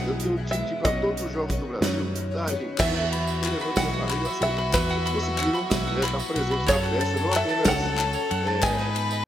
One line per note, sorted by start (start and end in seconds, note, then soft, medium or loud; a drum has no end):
0.00 0.62 B1 medium
0.00 0.81 E2 medium
0.00 0.85 E2 medium
0.00 0.80 E3 medium
0.00 0.84 F#3 medium
0.00 0.52 G#3 medium
0.00 0.86 B3 medium
0.00 1.17 B3 medium
0.00 0.35 E4 medium
0.00 0.85 F#4 medium
0.00 0.86 G#4 medium
0.00 0.87 E5 medium
0.00 0.51 F#5 medium
0.04 0.37 F#3 soft
0.04 0.37 G#3 soft
0.04 0.36 B3 soft
0.20 0.81 B2 medium
0.20 closed hi-hat medium
0.37 0.50 F#3 soft
0.37 0.51 G#3 soft
0.37 0.51 B3 medium
0.37 0.52 E4 soft
0.51 0.83 F#3 medium
0.51 0.84 G#3 medium
0.51 0.81 G#3 medium
0.51 0.83 B3 medium
0.51 0.85 E4 medium
0.51 0.82 E5 medium
0.51 closed hi-hat medium
0.84 2.75 B1 medium
0.84 1.59 B1 medium
0.84 2.75 B2 medium
0.84 1.50 B2 medium
0.84 1.55 F#3 medium
0.84 1.00 B3 medium
0.84 1.55 C#4 medium
0.84 1.01 D#4 medium
0.84 1.01 F#4 medium
0.84 2.76 F#4 medium
0.84 1.55 B4 medium
0.84 0.99 C#5 medium
0.84 2.43 D#5 medium
0.84 1.56 D#5 medium
0.84 kick loud
0.84 closed hi-hat medium
1.00 1.34 D#4 soft
1.00 1.33 F#4 soft
1.00 1.31 C#5 soft
1.17 2.46 B3 medium
1.17 closed hi-hat medium
1.32 1.48 D#4 soft
1.32 1.49 F#4 soft
1.32 1.49 C#5 soft
1.48 2.75 D#3 medium
1.48 1.81 B3 medium
1.48 1.81 D#4 medium
1.48 1.82 F#4 medium
1.48 1.82 C#5 medium
1.48 kick medium
1.48 closed hi-hat medium
1.81 2.55 F#2 medium
1.81 2.52 F#3 medium
1.81 1.98 B3 medium
1.81 2.52 C#4 medium
1.81 2.75 C#4 medium
1.81 1.98 D#4 medium
1.81 1.98 F#4 medium
1.81 2.52 B4 medium
1.81 2.53 C#5 medium
1.81 1.96 C#5 medium
1.81 snare loud
1.81 closed hi-hat medium
1.97 2.31 D#4 soft
1.97 2.30 F#4 medium
1.97 2.30 C#5 medium
2.14 2.75 F#2 medium
2.14 closed hi-hat medium
2.31 2.47 D#4 soft
2.31 2.47 F#4 medium
2.31 2.47 C#5 medium
2.47 2.75 B3 medium
2.47 2.79 B3 medium
2.47 2.80 D#4 medium
2.47 2.80 F#4 medium
2.47 2.80 C#5 medium
2.47 closed hi-hat medium
2.78 4.70 E2 medium
2.78 3.53 E2 medium
2.78 3.12 E2 medium
2.78 3.12 E3 medium
2.78 3.49 F#3 medium
2.78 3.12 F#3 medium
2.78 3.12 B3 medium
2.78 3.50 E4 medium
2.78 6.69 F#4 medium
2.78 3.12 F#4 medium
2.78 3.50 B4 medium
2.78 3.11 B4 medium
2.78 3.40 E5 loud
2.78 3.44 E5 medium
2.78 3.50 E5 medium
2.78 kick loud
2.78 clap medium
2.78 crash loud
2.78 tambourine medium
2.95 3.44 F#5 medium
2.95 clap soft
2.95 tambourine soft
3.12 3.43 F#3 soft
3.12 3.45 B3 soft
3.12 3.45 F#4 soft
3.12 3.44 B4 soft
3.12 3.60 B5 medium
3.12 ride medium
3.27 tambourine medium
3.44 3.76 F#3 medium
3.44 3.76 B3 medium
3.44 3.76 F#4 medium
3.44 3.75 B4 medium
3.44 3.92 F#5 medium
3.44 clap medium
3.44 ride medium
3.44 tambourine soft
3.60 4.08 B5 medium
3.60 clap soft
3.60 tambourine soft
3.76 4.26 B1 medium
3.76 4.09 E2 medium
3.76 4.09 E3 medium
3.76 4.46 F#3 medium
3.76 4.07 F#3 medium
3.76 4.08 B3 medium
3.76 4.47 E4 medium
3.76 4.09 F#4 medium
3.76 4.09 B4 medium
3.76 4.47 B4 medium
3.76 4.47 D#5 medium
3.76 4.37 F#5 loud
3.76 kick medium
3.76 snare loud
3.76 ride medium
3.76 tambourine medium
3.93 4.40 F#5 medium
4.08 4.41 F#3 medium
4.08 4.41 B3 medium
4.08 4.41 F#4 medium
4.08 4.41 B4 medium
4.08 4.57 B5 medium
4.08 clap medium
4.08 ride medium
4.25 4.72 E5 medium
4.25 tambourine medium
4.41 4.74 B1 medium
4.41 4.74 F#3 soft
4.41 4.74 B3 soft
4.41 4.74 F#4 soft
4.41 4.74 B4 medium
4.41 4.75 E5 medium
4.41 4.89 F#5 medium
4.41 ride medium
4.58 5.05 B5 medium
4.58 clap soft
4.73 6.64 E2 medium
4.73 5.48 E2 medium
4.73 5.06 E2 medium
4.73 5.06 E3 medium
4.73 5.44 F#3 medium
4.73 5.07 F#3 medium
4.73 5.07 B3 medium
4.73 5.44 E4 medium
4.73 5.07 F#4 medium
4.73 5.67 B4 medium
4.73 5.44 B4 medium
4.73 5.06 B4 medium
4.73 5.22 E5 medium
4.73 5.45 E5 medium
4.73 kick loud
4.73 clap medium
4.73 ride medium
4.73 tambourine medium
4.90 5.37 F#5 medium
4.90 clap soft
5.06 5.38 F#3 soft
5.06 5.39 B3 soft
5.06 5.39 F#4 soft
5.06 5.39 B4 soft
5.06 5.53 B5 medium
5.06 ride medium
5.23 5.69 E5 medium
5.38 5.71 F#3 medium
5.38 5.71 B3 medium
5.38 5.71 F#4 medium
5.38 5.71 B4 medium
5.38 5.86 F#5 medium
5.38 clap medium
5.38 ride medium
5.38 tambourine soft
5.54 6.02 B5 medium
5.54 clap soft
5.54 tambourine soft
5.70 6.20 B1 medium
5.70 6.04 E2 medium
5.70 6.04 E3 medium
5.70 6.41 F#3 medium
5.70 6.03 F#3 medium
5.70 6.03 B3 medium
5.70 6.41 E4 medium
5.70 6.04 F#4 medium
5.70 6.41 B4 medium
5.70 6.04 B4 medium
5.70 6.17 E5 medium
5.70 6.42 E5 medium
5.70 kick medium
5.70 snare loud
5.70 ride medium
5.70 tambourine loud
5.87 6.34 F#5 medium
6.03 6.36 F#3 medium
6.03 6.36 B3 medium
6.03 6.36 F#4 medium
6.03 6.34 B4 medium
6.03 6.50 B5 medium
6.03 clap loud
6.03 ride medium
6.19 6.67 E5 medium
6.19 tambourine medium
6.35 6.69 B1 loud
6.35 6.67 F#3 soft
6.35 6.68 B3 medium
6.35 6.67 F#4 medium
6.35 6.68 B4 medium
6.35 6.67 F#5 medium
6.35 ride medium
6.51 6.68 B5 medium
6.51 clap soft
6.67 8.59 F#1 medium
6.67 8.59 F#2 medium
6.67 7.42 F#2 medium
6.67 7.38 F#3 medium
6.67 7.00 F#3 medium
6.67 7.38 C#4 medium
6.67 7.00 C#4 medium
6.67 7.00 F#4 medium
6.67 8.66 A4 loud
6.67 7.39 A4 medium
6.67 6.99 A4 medium
6.67 7.32 C#5 medium
6.67 7.35 C#5 medium
6.67 7.39 C#5 medium
6.67 kick loud
6.67 clap loud
6.67 ride medium
6.67 tambourine loud
6.83 7.31 F#5 medium
6.83 clap soft
7.00 7.32 C#4 soft
7.00 7.32 F#4 soft
7.00 7.33 A4 soft
7.00 7.48 A5 medium
7.00 ride medium
7.17 tambourine medium
7.32 7.64 F#3 medium
7.32 7.64 C#4 medium
7.32 7.64 F#4 medium
7.32 7.63 A4 medium
7.32 7.81 F#5 medium
7.32 clap loud
7.32 ride medium
7.32 tambourine soft
7.36 7.67 E5 medium
7.49 7.97 A5 medium
7.49 clap soft
7.49 tambourine soft
7.64 8.15 C#2 loud
7.64 8.35 F#3 medium
7.64 7.95 F#3 medium
7.64 7.96 C#4 medium
7.64 8.36 C#4 medium
7.64 7.97 F#4 medium
7.64 7.97 A4 medium
7.64 8.36 A4 medium
7.64 8.13 C#5 medium
7.64 8.36 C#5 medium
7.64 8.27 F#5 loud
7.64 kick medium
7.64 snare loud
7.64 ride medium
7.64 tambourine loud
7.82 8.29 F#5 medium
7.96 8.29 F#3 medium
7.96 8.30 C#4 medium
7.96 8.30 F#4 medium
7.96 8.29 A4 medium
7.96 8.46 A5 medium
7.96 clap medium
7.96 ride medium
8.13 8.63 C#5 medium
8.13 tambourine medium
8.30 8.63 F#2 loud
8.30 8.63 C#4 soft
8.30 8.63 F#4 medium
8.30 8.63 A4 medium
8.30 8.62 F#5 medium
8.30 ride medium
8.47 8.63 A5 medium
8.47 clap soft
8.62 9.24 G#1 medium
8.62 8.95 G#2 medium
8.62 9.24 G#2 medium
8.62 8.95 D#3 medium
8.62 8.95 G#3 medium
8.62 9.24 B3 medium
8.62 8.95 B3 medium
8.62 9.24 D#4 medium
8.62 8.95 D#4 medium
8.62 9.24 G#4 medium
8.62 8.94 B4 medium
8.62 9.24 B4 loud
8.62 9.11 D#5 medium
8.62 9.24 D#5 medium
8.62 9.23 G#5 loud
8.62 kick loud
8.62 clap loud
8.62 ride medium
8.62 tambourine medium
8.79 9.24 G#5 medium
8.79 clap soft
8.95 9.24 G#3 soft
8.95 9.24 B3 soft
8.95 9.24 D#4 soft
8.95 9.24 B4 medium
8.95 9.24 B5 medium
8.95 clap soft
8.95 ride medium
9.11 9.24 D#5 medium
9.11 tambourine medium